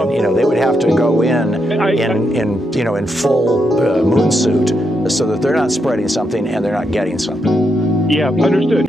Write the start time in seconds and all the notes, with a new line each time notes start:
Already playing: G#4 C#5
0.19 F#4 B4
0.43 D#4 G#4
0.66 C#4 F#4
0.87 E3 B3 C#4 D#4 G#4
3.24 G#4 C#5
3.47 F#4 B4
3.71 D#4 G#4
3.94 B3 E4
4.15 G#2 E3 A3 C4 D#4 F#4
7.44 G#2 E3 A3 C4 D#4 F#4
8.37 E3 B3 C#4 D#4 G#4